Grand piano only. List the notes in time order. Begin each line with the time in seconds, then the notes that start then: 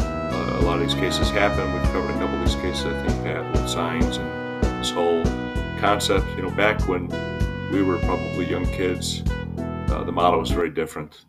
Already playing: E3 B3 E4 F#4 B4 E5
0.61 C#3 C#4 E4 G#4 C#5
2.14 C#4 E4 E5 G#5
3.07 B2 B3 D#4 F#4 D#5
3.53 B2 B3 D#4 F#4 D#5
4.01 B3 D#4 F#4 B4
4.62 B3 D#4 F#4 B4
5.25 B3 D#4 F#4 B4
5.55 E3 B3 E4 F#4 E5
7.10 B3 E4 F4 E5
7.17 F#4
8.02 E3 B3 E4 F#4 F#5
9.57 B3 E4 F#4 E5
10.50 C#3 C#4 E4 G#4 E5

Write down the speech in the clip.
a lot of these cases happen. We've covered a couple of these cases, I think, Pat, with signs and this whole concept. You know, back when we were probably young kids, uh, the model was very different.